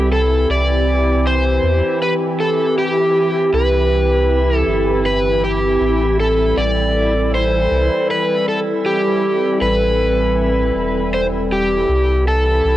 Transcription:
Already playing: C2 E3 C4 E4 G4
0.12 A4
0.49 C2 D5
1.27 C5
1.63 E2
2.03 B4
2.40 A4
2.78 G4
3.53 C2 B4
4.58 A4
4.67 G1
5.06 B4
5.44 G4
5.80 A1 G3 A4
6.20 A4
6.57 A1 D5
7.34 C5
7.71 C2
8.11 B4
8.48 A4
8.86 G4
9.61 A1 B4
10.75 E1
11.14 C5
11.52 G4
11.88 C2 E3 C4 G4
12.28 A4
12.64 C2

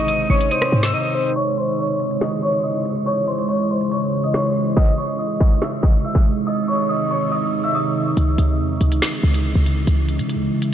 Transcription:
Already playing: G#1 C3 D#3 G#3 D#4 D#5
0.08 D#6 D#7, closed hi-hat
0.30 G#1 C#5 C#6 C#7
0.41 closed hi-hat
0.51 C5 D#6 D#7, closed hi-hat
0.62 cross-stick
0.72 G#2
0.83 E6 E7, snare, closed hi-hat
0.93 D#5 D#6 D#7
1.15 C5
1.36 C#3 E3 G#3 E4 C#5 C#6, closed hi-hat
1.57 C5 C6, closed hi-hat
1.79 C#5 C#6
2.00 closed hi-hat
2.11 closed hi-hat
2.21 D#5 D#6, snare, closed hi-hat
2.42 C#5 C#6
2.54 closed hi-hat
2.63 D#5 D#6
2.85 closed hi-hat
3.06 C#5 C#6, closed hi-hat
3.28 C5 C6, closed hi-hat
3.38 closed hi-hat
3.49 C#5 C#6, closed hi-hat
3.71 C5 C6
3.81 closed hi-hat
3.91 C#5 C#6, closed hi-hat
4.24 D#5 D#6, closed hi-hat
4.34 C#5 C#6, snare
4.76 C3 D#3 D#4 D#5 D#6, kick, closed hi-hat
4.98 C#5 C#6, closed hi-hat
5.19 D#5 D#6
5.40 kick, closed hi-hat
5.51 closed hi-hat
5.62 E5 E6, snare, closed hi-hat
5.83 D#5 D#6, kick
5.94 closed hi-hat
6.05 E5 E6
6.15 kick
6.26 closed hi-hat
6.47 D#5 D#6
6.68 C#5 C#6
6.89 D#5 D#6
7.11 C#5 C#6
7.32 D#5 D#6
7.64 E5 E6
7.75 D#5 D#6
8.17 C#2 C#3 E3 G#3 E4, closed hi-hat
8.38 C#2, closed hi-hat
8.60 E2
8.81 C#2, closed hi-hat
8.92 closed hi-hat
9.02 snare, closed hi-hat
9.23 C#2
9.34 closed hi-hat
9.55 C#2
9.66 closed hi-hat
9.87 C#2, closed hi-hat
10.09 closed hi-hat
10.19 C#3, closed hi-hat
10.29 closed hi-hat
10.35 C#2
10.62 closed hi-hat

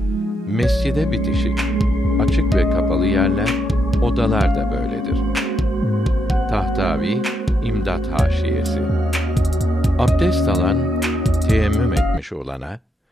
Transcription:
Already playing: F1 F3 G#3 D#4 G#5
0.63 A#1 G#3 A#3 C#4 C#5 C6, kick
1.34 A#1
1.58 clap
1.81 A#1, kick
2.05 A#1
2.28 A#1, kick
2.52 A#1 C#5 D#5, kick
3.47 clap
3.70 A#1, kick
3.93 A#1, kick
4.41 G#1 A#3 C4 F#4 C5 F5, kick
5.12 G#1
5.36 clap
5.59 G#1, kick
5.83 G#2
6.06 G#1, kick
6.30 G#1 F#5, kick
7.25 clap
7.48 G#1, kick
8.19 D#2 D#3 A#3 C#4 C#5 D#5 F5, kick, closed hi-hat
8.66 closed hi-hat
8.90 D#2
9.13 clap, closed hi-hat
9.37 D#2, kick, closed hi-hat
9.45 closed hi-hat
9.53 closed hi-hat
9.61 D#2, closed hi-hat
9.84 D#2, kick, closed hi-hat
10.08 D#2 D#4 D#5, kick, closed hi-hat
10.55 closed hi-hat
11.02 clap, closed hi-hat
11.26 D#2, kick, closed hi-hat
11.34 closed hi-hat
11.42 closed hi-hat
11.49 D#2, kick, closed hi-hat
11.73 closed hi-hat
11.96 F1 G#3 D#4 F4 F5, kick, closed hi-hat

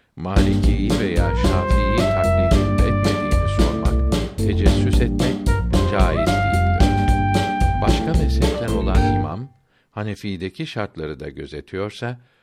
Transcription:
0.36 G1 G3 A#3 D4 G4, kick, snare, closed hi-hat
0.51 snare
0.63 A1, kick, closed hi-hat
0.89 snare, closed hi-hat
1.16 G1 A#4, kick, closed hi-hat
1.32 A#1
1.37 B4
1.43 F1 G3 C4 F4 G4 C5, kick, snare, closed hi-hat
1.58 muted fingered electric bass stroke
1.71 A1, kick, closed hi-hat
1.97 G1 E5, snare, closed hi-hat
2.23 F1 G3 C4 F4 A#4, closed hi-hat
2.50 G1 G3 A#3 D4 G4, kick, snare, closed hi-hat
2.55 D5
2.78 G1, kick, closed hi-hat
3.04 snare, closed hi-hat
3.31 F1, kick, closed hi-hat
3.45 G1
3.58 A1 A3 C4 E4 A4, kick, snare, closed hi-hat
3.85 C2, kick, closed hi-hat
4.11 A1, snare, closed hi-hat
4.38 G1 A3 C4 E4 A4, closed hi-hat
4.52 F1
4.64 G1 G3 A#3 D4 G4, kick, snare, closed hi-hat
4.93 A1, kick, closed hi-hat
5.19 snare, closed hi-hat
5.46 G1 A#4, kick, closed hi-hat
5.59 A#1
5.72 F1 G3 C4 F4 G4 C5, kick, snare, closed hi-hat
5.86 muted fingered electric bass stroke
6.00 A1, kick, closed hi-hat
6.13 E5
6.26 G1 F5, snare, closed hi-hat
6.52 F1 G3 C4 F4 G4, closed hi-hat
6.79 G1 G3 A#3 D4 G4 G5, kick, snare, closed hi-hat
6.96 snare
7.08 G1, kick, closed hi-hat
7.34 snare, closed hi-hat
7.60 F1, kick, closed hi-hat
7.73 G1
7.85 A1 A3 C4 E4 A4, kick, snare, closed hi-hat
8.14 C2, kick, closed hi-hat
8.42 A4, snare, closed hi-hat
8.54 D5
8.67 A1 A3 C4 E4 A4 C5, closed hi-hat
8.81 A#1 A4
8.94 G1 A#3 D4 G4 A#4 G5, kick, crash

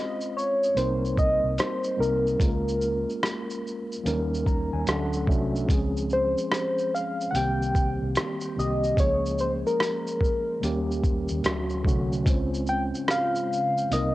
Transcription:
Already playing: G#3 C4 C#4 F4 C5 D#5
0.21 shaker
0.37 C#5, shaker
0.63 shaker
0.75 C2 G3 A#3 C4 D#4 C5, closed hi-hat, shaker
0.79 A#4
1.05 shaker
1.17 D#5, kick, shaker
1.44 C2
1.58 C5, cross-stick, closed hi-hat, shaker
1.84 shaker
1.97 C2 G3 A#3 C4 D#4 A#4
2.01 A#4, shaker
2.27 shaker
2.38 C#2 G#3 A#3 C#4 F4 G#4, kick, closed hi-hat, shaker
2.48 A#4
2.68 shaker
2.81 shaker
3.09 shaker
3.23 cross-stick, closed hi-hat, shaker
3.50 shaker
3.67 shaker
3.92 shaker
4.04 D#2 F#3 A#3 C#4 D#4, closed hi-hat, shaker
4.08 G3 A#4
4.34 shaker
4.46 A#5, kick, shaker
4.73 D#2 G#5
4.85 D2 F#3 A3 C#4 D4 F#5, cross-stick, closed hi-hat, shaker
4.89 A4
5.13 shaker
5.27 C2 F#3 A3 C#4 D4 F#4 E5, kick
5.31 shaker
5.56 shaker
5.68 C#2 F3 G#3 C4 C#4 G#4, kick, closed hi-hat, shaker
5.97 shaker
6.10 C5, shaker
6.38 shaker
6.52 cross-stick, closed hi-hat, shaker
6.78 shaker
6.95 F5, shaker
7.21 shaker
7.31 C2 D#3 G3 A#3 F#5
7.35 C4 G4 G5, closed hi-hat, shaker
7.62 shaker
7.75 kick, shaker
8.02 C2
8.15 cross-stick, closed hi-hat, shaker
8.41 shaker
8.55 C2 D#3 G3 A#3 C4 D#5
8.59 G4, shaker
8.84 shaker
8.96 C#2 F3 G#3 A#3 C#4 G#4 C#5, kick, closed hi-hat, shaker
9.26 shaker
9.38 C5, shaker
9.67 A#4, shaker
9.80 cross-stick, closed hi-hat, shaker
10.07 shaker
10.21 kick, shaker
10.60 D#2 D#3 G3 A#3 C#4, closed hi-hat, shaker
10.64 G4
10.91 shaker
11.04 kick, shaker
11.28 D#2, shaker
11.43 D2 D3 F#3 A3 C#4 F#4, cross-stick, closed hi-hat, shaker
11.70 shaker
11.83 C2 D3 F#3 A3 C#4, kick
11.87 F#4, shaker
12.12 shaker
12.25 C#2 C#3 G#3 C4 C#4 F4, kick, closed hi-hat, shaker
12.29 C5
12.54 shaker
12.66 G5, shaker
12.95 shaker
13.08 F5, cross-stick, closed hi-hat, shaker
13.35 shaker
13.53 shaker
13.77 shaker
13.90 C2 C3 G3 A#3 C4 D#4 D#5, closed hi-hat, shaker
13.94 A#4

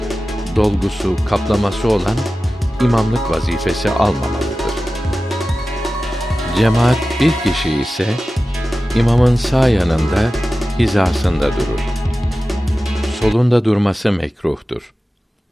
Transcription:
Already playing: F#1 A3 E4 F#4 G#4, riser
0.02 snare
0.10 snare, closed hi-hat
0.28 F#1 A3 E4 G#4, snare, closed hi-hat
0.38 snare
0.46 closed hi-hat
0.56 kick
0.64 closed hi-hat
0.74 kick
0.82 snare, closed hi-hat
0.91 closed hi-hat
1.00 C#2, snare, closed hi-hat
1.18 kick, closed hi-hat
1.28 snare
1.36 A3 E4 G#4, snare, closed hi-hat
1.45 snare
1.54 snare, closed hi-hat, open hi-hat
1.64 snare
1.71 F#1 A3 E4 G#4, snare, closed hi-hat
1.81 snare, closed hi-hat
1.89 snare, closed hi-hat
1.99 snare, closed hi-hat
2.08 snare, closed hi-hat
2.17 F#2 A3 E4 G#4, snare, closed hi-hat
2.25 snare, closed hi-hat
2.44 kick, snare, closed hi-hat
2.61 F#1 G#3 C#4 G#4, kick, closed hi-hat
2.72 snare
2.79 C#4 E4 G#4, closed hi-hat
2.89 snare
2.97 snare, closed hi-hat
3.15 F#1 C#4 E4 G#4 B5, snare, closed hi-hat
3.25 C#6, snare
3.33 closed hi-hat
3.43 kick
3.51 C#4 E4 G#4, closed hi-hat
3.61 closed hi-hat
3.69 snare, closed hi-hat
3.79 closed hi-hat
3.87 C#2 C#4 E4 G#4 B5, snare, closed hi-hat
3.97 C#6
4.05 snare, closed hi-hat
4.15 snare
4.23 C#4 E4 G#4, snare, closed hi-hat
4.33 snare
4.41 snare, closed hi-hat, open hi-hat
4.51 snare
4.59 F#1 C#4 E4 G#4 B5, snare, closed hi-hat
4.68 C#6, snare, closed hi-hat
4.76 snare, closed hi-hat
4.87 snare, closed hi-hat
4.95 C#4 E4 G#4, closed hi-hat
5.05 F#2, kick, closed hi-hat
5.13 snare, closed hi-hat
5.30 C#4 E4 G#4 B5, snare, closed hi-hat
5.41 C#6, snare, closed hi-hat
5.49 F#1 F#4 B5, kick, closed hi-hat
5.58 C#6, snare
5.66 C#4 E4 G#4, closed hi-hat
5.76 snare
5.85 B5, snare, closed hi-hat
5.95 C#6
6.02 F#1 C#4 E4 G#4, snare, closed hi-hat
6.12 snare, closed hi-hat
6.21 B5, snare, closed hi-hat
6.30 C#6, kick, snare, closed hi-hat
6.38 C#4 E4 G#4, snare, closed hi-hat
6.48 snare, closed hi-hat
6.57 B5, snare, closed hi-hat
6.66 C#6, closed hi-hat
6.74 C#2 C#4 E4 G#4, snare, closed hi-hat
6.79 snare, closed hi-hat
6.84 snare, closed hi-hat
6.88 snare, closed hi-hat
6.92 C#4 E4 G#4 B5, snare, closed hi-hat
7.02 C#6, snare, closed hi-hat
7.10 C#4 E4 G#4 B5, snare, closed hi-hat
7.19 C#6, snare, closed hi-hat
7.28 C#4 E4 G#4 B5, snare, closed hi-hat, open hi-hat
7.38 C#6, snare
7.46 F#1 C#4 E4 G#4 B5, snare, closed hi-hat
7.56 C#6, snare, closed hi-hat
7.64 C#4 E4 G#4
7.83 C#4 E4 G#4
8.00 C#4 E4 G#4
8.10 snare
8.18 C#4 E4 G#4, snare
8.28 snare
8.36 F#1 A3 E4 F#4 G#4, kick, closed hi-hat
8.47 snare
8.54 A3 E4 G#4, closed hi-hat
8.64 snare
8.72 snare, closed hi-hat
8.90 F#1 A3 E4 G#4, snare, closed hi-hat
9.00 snare
9.08 closed hi-hat
9.18 kick
9.26 closed hi-hat
9.36 closed hi-hat
9.44 snare, closed hi-hat
9.54 closed hi-hat
9.62 C#2, snare, closed hi-hat
9.80 snare, closed hi-hat
9.90 snare
9.98 A3 E4 G#4, snare, closed hi-hat
10.08 snare
10.16 snare, closed hi-hat, open hi-hat
10.26 snare
10.34 F#1 A3 E4 G#4, snare, closed hi-hat
10.43 snare, closed hi-hat
10.52 snare, closed hi-hat
10.61 snare, closed hi-hat
10.70 closed hi-hat
10.80 kick, closed hi-hat
10.88 snare, closed hi-hat
11.06 C#2, snare, closed hi-hat
11.15 snare, closed hi-hat
11.24 F#1, kick, closed hi-hat
11.33 snare
11.42 A3 E4 G#4, closed hi-hat
11.52 snare
11.59 snare, closed hi-hat
11.78 F#1 A3 E4 G#4, snare, closed hi-hat
11.88 snare
11.96 closed hi-hat
12.05 kick
12.14 closed hi-hat
12.23 kick
12.31 snare, closed hi-hat
12.41 closed hi-hat
12.50 C#2, snare, closed hi-hat
12.68 kick, closed hi-hat
12.77 snare
12.86 A3 E4 G#4, snare, closed hi-hat
12.95 snare
13.02 snare, closed hi-hat, open hi-hat
13.13 snare
13.21 F#1 A3 E4 G#4, snare, closed hi-hat

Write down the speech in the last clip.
Dolgusu, kaplaması olan imamlık vazifesi almamalıdır. Cemaat bir kişi ise imamın sağ yanında hizasında durur. Solunda durması mekruhtur.